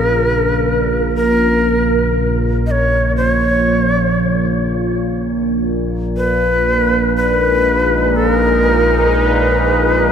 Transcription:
0.00 10.12 A#1 medium
0.00 6.59 A#2 medium
0.00 10.12 A#2 medium
0.00 5.15 C#3 medium
0.00 5.15 F4 medium
0.00 1.15 A#4 medium
1.16 2.35 A#4 loud
2.66 2.72 D#5 medium
2.71 3.12 C#5 medium
3.17 3.31 C5 loud
3.31 4.62 C#5 loud
6.17 7.12 B4 loud
7.03 10.12 D#4 medium
7.17 8.18 B4 loud
7.24 10.12 G#3 medium
8.16 8.32 A4 loud
8.32 9.17 A#4 loud
9.15 10.12 B4 loud

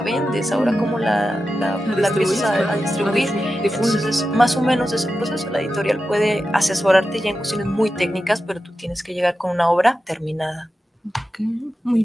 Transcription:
0.00 0.54 F#2 medium
0.00 0.16 A#4 medium
0.00 0.55 A#4 medium
0.00 0.73 D#5 loud
0.00 0.40 F#5 medium
0.00 0.73 A#5 loud
0.11 0.31 C#3 medium
0.11 0.31 F#4 loud
0.11 1.01 F5 medium
0.26 0.46 D#3 loud
0.26 0.46 A#4 medium
0.26 0.32 C#6 medium
0.41 0.61 A#3 medium
0.41 0.73 F#5 medium
0.56 0.77 C#4 loud
0.56 0.73 A#4 medium
0.56 0.62 D#5 loud
0.71 7.78 F#2 loud
0.71 0.92 F3 loud
0.71 4.14 C#4 medium
0.71 4.14 F4 medium
0.71 0.92 D#5 medium
0.71 1.15 C#6 loud
0.87 1.07 D#3 medium
0.87 1.07 D#4 medium
1.02 1.22 G#3 medium
1.02 1.31 F5 medium
1.02 1.08 G#5 loud
1.17 1.37 D#4 loud
1.17 1.75 C#6 loud
1.32 1.52 F3 loud
1.32 1.52 G#4 medium
1.32 1.91 F5 medium
1.47 1.67 G#3 loud
1.47 1.67 C#4 loud
1.47 1.53 F5 loud
1.61 1.82 D#4 loud
1.61 3.43 D#5 loud
1.61 1.68 D#5 loud
1.77 1.97 C#5 medium
1.77 1.84 F5 medium
1.77 2.52 C#6 loud
1.92 2.12 C#3 medium
1.92 2.12 G#4 loud
1.92 2.82 F5 medium
2.07 2.27 D#3 loud
2.07 2.27 C#5 medium
2.07 2.14 D#6 loud
2.22 2.42 C#4 loud
2.22 4.03 G#5 medium
2.38 2.57 C#4 loud
2.38 4.18 G#4 medium
2.38 2.44 D#5 loud
2.53 2.72 F3 loud
2.53 2.72 D#5 loud
2.53 2.97 C#6 loud
2.68 2.87 D#3 medium
2.68 2.87 D#4 medium
2.83 3.02 G#3 medium
2.83 3.13 F5 loud
2.83 2.89 G#5 loud
2.98 3.18 D#4 medium
2.98 3.58 C#6 loud
3.13 3.33 F3 medium
3.13 3.33 G#4 medium
3.13 3.72 F5 medium
3.28 3.48 G#3 loud
3.28 3.48 C#4 loud
3.28 3.34 F5 loud
3.43 3.63 D#4 loud
3.43 3.49 D#5 medium
3.43 5.23 D#5 loud
3.58 3.78 C#5 loud
3.58 3.64 F5 loud
3.58 4.32 C#6 loud
3.73 3.93 C#3 medium
3.73 3.93 G#4 loud
3.73 4.63 F5 medium
3.88 4.08 D#3 loud
3.88 4.08 C#5 medium
3.88 3.94 D#6 medium
4.03 4.23 C#4 loud
4.03 5.83 G#5 medium
4.18 4.38 C#4 loud
4.18 5.98 G#4 medium
4.18 4.24 D#5 loud
4.33 4.53 F3 loud
4.33 4.53 D#5 medium
4.33 4.78 C#6 loud
4.48 4.68 D#3 medium
4.48 4.68 D#4 medium
4.63 4.83 G#3 medium
4.63 4.93 F5 medium
4.63 4.69 G#5 loud
4.78 4.98 D#4 medium
4.78 4.84 D#5 medium
4.78 5.38 C#6 medium
4.93 5.13 F3 medium
4.93 5.14 G#4 medium
4.93 5.53 F5 medium
5.08 5.28 G#3 medium
5.08 5.29 C#4 loud
5.08 5.15 F5 loud
5.24 5.44 D#4 loud
5.24 7.04 D#5 loud
5.24 5.30 D#5 medium
5.39 5.59 C#5 medium
5.39 5.45 F5 medium
5.39 6.13 C#6 medium
5.54 5.74 C#3 medium
5.54 5.74 G#4 medium
5.54 6.44 F5 medium
5.69 5.89 D#3 loud
5.69 5.89 C#5 medium
5.69 5.75 D#6 medium
5.84 6.04 C#4 medium
5.84 7.64 G#5 medium
5.99 6.19 C#4 loud
5.99 7.79 G#4 medium
5.99 6.05 D#5 medium
6.14 6.34 F3 medium
6.14 6.34 D#5 medium
6.14 6.58 C#6 medium
6.29 6.49 D#3 medium
6.29 6.49 D#4 medium
6.44 6.64 G#3 medium
6.44 6.74 F5 medium
6.44 6.50 G#5 medium
6.59 6.79 D#4 medium
6.59 6.66 D#5 medium
6.59 7.19 C#6 medium
6.74 6.94 F3 medium
6.74 6.94 G#4 medium
6.74 7.34 F5 medium
6.90 7.10 G#3 medium
6.90 7.10 C#4 loud
6.90 6.96 F5 medium
7.04 7.25 D#4 medium
7.04 7.10 D#5 medium
7.04 7.94 D#5 medium
7.20 7.40 C#5 medium
7.20 7.26 F5 medium
7.20 9.78 C#6 medium
7.35 7.55 C#3 medium
7.35 7.55 G#4 medium
7.35 7.97 F5 medium
7.50 7.70 D#3 medium
7.50 7.70 C#5 medium
7.50 7.56 D#6 medium
7.65 7.85 C#4 medium
7.65 7.97 G#5 medium
7.80 8.00 C#4 medium
7.80 7.96 G#4 medium
7.80 7.86 D#5 medium
7.95 8.09 F#2 medium
7.95 8.10 F3 medium
7.95 8.10 F4 medium
7.95 8.09 D#5 medium
7.95 8.10 F#5 medium

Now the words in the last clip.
vendes, ahora cómo la, la, La la empiezas distribuyes, a, claro, distribuir. Entonces es más o menos ese proceso. La editorial puede asesorarte ya en cuestiones muy técnicas, pero tú tienes que llegar con una obra terminada. Muy